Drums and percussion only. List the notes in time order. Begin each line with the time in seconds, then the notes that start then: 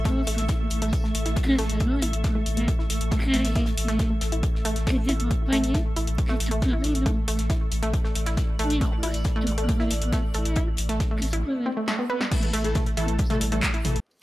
0.05 kick, closed hi-hat
0.27 closed hi-hat, open hi-hat
0.38 snare, closed hi-hat
0.48 kick, snare, closed hi-hat
0.70 closed hi-hat, open hi-hat
0.82 closed hi-hat
0.93 kick, closed hi-hat
1.04 snare
1.15 closed hi-hat, open hi-hat
1.26 snare, closed hi-hat
1.36 kick, snare, closed hi-hat
1.58 closed hi-hat, open hi-hat
1.69 closed hi-hat
1.80 kick, closed hi-hat
2.02 closed hi-hat, open hi-hat
2.13 closed hi-hat
2.24 kick, snare, closed hi-hat
2.46 closed hi-hat, open hi-hat
2.57 closed hi-hat
2.68 kick, closed hi-hat
2.79 snare
2.90 snare, closed hi-hat, open hi-hat
3.01 closed hi-hat
3.11 kick, snare, closed hi-hat
3.34 snare, closed hi-hat, open hi-hat
3.44 snare, closed hi-hat
3.55 kick, snare, closed hi-hat
3.66 snare, closed hi-hat
3.77 closed hi-hat, open hi-hat
3.88 snare, closed hi-hat
3.99 kick, snare, closed hi-hat
4.21 snare, closed hi-hat, open hi-hat
4.32 closed hi-hat
4.43 kick, closed hi-hat
4.55 snare
4.65 closed hi-hat, open hi-hat
4.76 snare, closed hi-hat
4.87 kick, snare, closed hi-hat
5.08 closed hi-hat, open hi-hat
5.20 closed hi-hat
5.31 kick, closed hi-hat
5.52 closed hi-hat, open hi-hat
5.64 closed hi-hat
5.74 kick, snare, closed hi-hat
5.96 closed hi-hat, open hi-hat
6.07 closed hi-hat
6.18 kick, closed hi-hat
6.29 snare
6.40 snare, closed hi-hat, open hi-hat
6.51 closed hi-hat
6.62 kick, snare, closed hi-hat
6.84 closed hi-hat, open hi-hat
6.95 closed hi-hat
7.06 kick, closed hi-hat
7.28 closed hi-hat, open hi-hat
7.39 snare, closed hi-hat
7.50 kick, snare, closed hi-hat
7.71 closed hi-hat, open hi-hat
7.83 closed hi-hat
7.93 kick, closed hi-hat
8.04 snare
8.15 closed hi-hat, open hi-hat
8.26 snare, closed hi-hat
8.37 kick, snare, closed hi-hat
8.59 closed hi-hat, open hi-hat
8.70 closed hi-hat
8.81 kick, closed hi-hat
9.03 closed hi-hat, open hi-hat
9.14 closed hi-hat
9.24 kick, snare, closed hi-hat
9.47 closed hi-hat, open hi-hat
9.58 closed hi-hat
9.69 kick, closed hi-hat
9.79 snare
9.90 snare, closed hi-hat, open hi-hat
10.02 closed hi-hat
10.12 kick, snare, closed hi-hat
10.34 closed hi-hat, open hi-hat
10.45 closed hi-hat
10.56 kick, closed hi-hat
10.77 closed hi-hat, open hi-hat
10.89 snare, closed hi-hat
11.00 kick, snare, closed hi-hat
11.22 closed hi-hat, open hi-hat
11.33 closed hi-hat
11.88 snare
12.21 snare
12.31 kick, closed hi-hat, crash
12.43 closed hi-hat
12.53 closed hi-hat, open hi-hat
12.64 closed hi-hat
12.75 kick, snare, closed hi-hat, mid tom
12.86 closed hi-hat
12.97 closed hi-hat, open hi-hat
13.08 closed hi-hat
13.19 kick, closed hi-hat
13.30 snare, closed hi-hat, mid tom
13.41 snare, closed hi-hat, open hi-hat
13.52 closed hi-hat
13.63 kick, snare, clap, closed hi-hat
13.74 closed hi-hat
13.85 closed hi-hat, open hi-hat, mid tom
13.96 closed hi-hat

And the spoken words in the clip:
pues buscando, ¿no? Encontrar alguien que, que te acompañe, que tu camino. Y justo cuando le conocí a él, que es cuando empecé a tener los dolores.